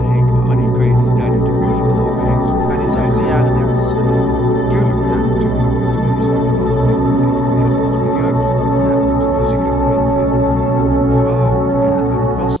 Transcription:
Already playing: synth drone B1 B2, ambient pad B2 C#4 G4 A4, synth texture A3 A4
8.52 ambient pad F#4

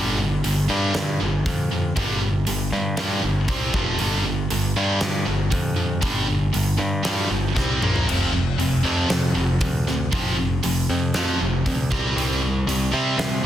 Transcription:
Already playing: picked electric bass G1, distorted electric guitar G2 D3 G3
0.20 distorted electric guitar G2 D3
0.44 picked electric bass G1, distorted electric guitar G2 D3, open hi-hat
0.69 distorted electric guitar G2 D3 G3, picked electric bass G2
0.94 distorted electric guitar G2 D3, picked electric bass G2, snare, open hi-hat
1.20 picked electric bass G1, distorted electric guitar G2 D3
1.46 picked electric bass F2, distorted electric guitar G2 D3, kick, open hi-hat
1.71 distorted electric guitar G2 D3
1.96 picked electric bass G1, distorted electric guitar G2 D3 G3, kick, open hi-hat
2.21 distorted electric guitar G2 D3
2.47 picked electric bass G1, distorted electric guitar G2 D3, open hi-hat
2.72 picked electric bass G2, distorted electric guitar G2 D3
2.97 distorted electric guitar G2 D3 G3, picked electric bass G2, snare, open hi-hat
3.22 picked electric bass G1, distorted electric guitar G2 D3
3.48 picked electric bass C2, distorted electric guitar C3 G3 C4, kick, open hi-hat
3.74 picked electric bass F1, distorted electric guitar F2 C3 F3, kick
3.99 picked electric bass G1, distorted electric guitar G2 D3 G3, open hi-hat
4.25 distorted electric guitar G2 D3
4.50 picked electric bass G1, distorted electric guitar G2 D3, open hi-hat
4.76 distorted electric guitar G2 D3 G3, picked electric bass G2
5.01 distorted electric guitar G2 D3, picked electric bass G2, snare, open hi-hat
5.26 picked electric bass G1, distorted electric guitar G2 D3
5.51 picked electric bass F2, distorted electric guitar G2 D3, kick, open hi-hat
5.76 distorted electric guitar G2 D3
6.01 picked electric bass G1, distorted electric guitar G2 D3 G3, kick, open hi-hat
6.27 distorted electric guitar G2 D3
6.53 picked electric bass G1, distorted electric guitar G2 D3, open hi-hat
6.78 distorted electric guitar G2 D3, picked electric bass G2
7.03 distorted electric guitar G2 D3 G3, picked electric bass G2, snare, open hi-hat
7.30 picked electric bass G1, distorted electric guitar G2 D3
7.55 picked electric bass C2, distorted electric guitar C3 G3 C4, kick, snare
7.81 picked electric bass A#1, distorted electric guitar A#2 F3 A#3, mid tom
7.96 floor tom
8.07 picked electric bass F1, distorted electric guitar F2 C3 F3, open hi-hat, crash
8.33 distorted electric guitar F2 C3
8.59 picked electric bass F1, distorted electric guitar F2 C3, open hi-hat
8.83 distorted electric guitar F2 C3 F3, picked electric bass F2
9.09 distorted electric guitar F2 C3, picked electric bass F2, snare, open hi-hat
9.35 picked electric bass F1, distorted electric guitar F2 C3
9.61 picked electric bass D2, distorted electric guitar F2 C3, kick, open hi-hat
9.87 distorted electric guitar F2 C3, snare
10.12 picked electric bass F1, distorted electric guitar F2 C3 F3, kick, open hi-hat
10.37 distorted electric guitar F2 C3
10.63 picked electric bass F1, distorted electric guitar F2 C3, open hi-hat
10.89 picked electric bass F2, distorted electric guitar F2 C3
11.14 picked electric bass F2, distorted electric guitar F2 C3 F3, snare, open hi-hat
11.41 picked electric bass F1, distorted electric guitar F2 C3
11.66 picked electric bass D2, distorted electric guitar F2 C3, kick, open hi-hat
11.91 picked electric bass C2, distorted electric guitar C3 G3 C4, kick, snare
12.16 picked electric bass C2, distorted electric guitar C3 G3 C4, open hi-hat
12.42 distorted electric guitar C3 G3
12.67 picked electric bass C2, distorted electric guitar C3 G3, open hi-hat
12.92 distorted electric guitar C3 G3 C4, picked electric bass C3
13.18 picked electric bass C3, distorted electric guitar C3 G3, snare, open hi-hat

